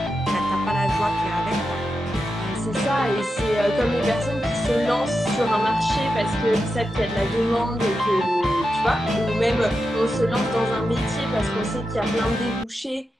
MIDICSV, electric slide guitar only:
0, 0, Header, 1, 2, 480
1, 0, Start_track
1, 0, Key_signature, 0, "minor"
1, 0, Tempo, 626305
1, 1642, Time_signature, 4, 2, 24, 8
1, 4527, Tempo, 632911
1, 9630, End_track
2, 0, Start_track
2, 0, Title_t, "Electric slide guitar"
2, 0, Program_c, 0, 29
2, 49, Note_on_c, 0, 79, 88
2, 202, Note_on_c, 0, 84, 80
2, 203, Note_off_c, 0, 79, 0
2, 512, Note_off_c, 0, 84, 0
2, 515, Note_on_c, 0, 81, 102
2, 1448, Note_off_c, 0, 81, 0
2, 2108, Note_on_c, 0, 72, 90
2, 2270, Note_off_c, 0, 72, 0
2, 2287, Note_on_c, 0, 69, 78
2, 2437, Note_on_c, 0, 72, 92
2, 2439, Note_off_c, 0, 69, 0
2, 2594, Note_off_c, 0, 72, 0
2, 2598, Note_on_c, 0, 69, 96
2, 2755, Note_off_c, 0, 69, 0
2, 2759, Note_on_c, 0, 74, 89
2, 2915, Note_off_c, 0, 74, 0
2, 2922, Note_on_c, 0, 72, 93
2, 3063, Note_on_c, 0, 74, 85
2, 3077, Note_off_c, 0, 72, 0
2, 3227, Note_off_c, 0, 74, 0
2, 3233, Note_on_c, 0, 72, 84
2, 3392, Note_off_c, 0, 72, 0
2, 3398, Note_on_c, 0, 76, 83
2, 3555, Note_off_c, 0, 76, 0
2, 3563, Note_on_c, 0, 74, 78
2, 3718, Note_off_c, 0, 74, 0
2, 3720, Note_on_c, 0, 76, 92
2, 3877, Note_off_c, 0, 76, 0
2, 3891, Note_on_c, 0, 74, 85
2, 4028, Note_on_c, 0, 79, 77
2, 4043, Note_off_c, 0, 74, 0
2, 4191, Note_off_c, 0, 79, 0
2, 4194, Note_on_c, 0, 81, 97
2, 5606, Note_off_c, 0, 81, 0
2, 6113, Note_on_c, 0, 84, 107
2, 6271, Note_off_c, 0, 84, 0
2, 6274, Note_on_c, 0, 81, 100
2, 6433, Note_off_c, 0, 81, 0
2, 6442, Note_on_c, 0, 84, 99
2, 6596, Note_off_c, 0, 84, 0
2, 6601, Note_on_c, 0, 81, 96
2, 6755, Note_on_c, 0, 79, 85
2, 6756, Note_off_c, 0, 81, 0
2, 6913, Note_off_c, 0, 79, 0
2, 6920, Note_on_c, 0, 76, 96
2, 7076, Note_off_c, 0, 76, 0
2, 7080, Note_on_c, 0, 72, 100
2, 8493, Note_off_c, 0, 72, 0
2, 9630, End_track
0, 0, End_of_file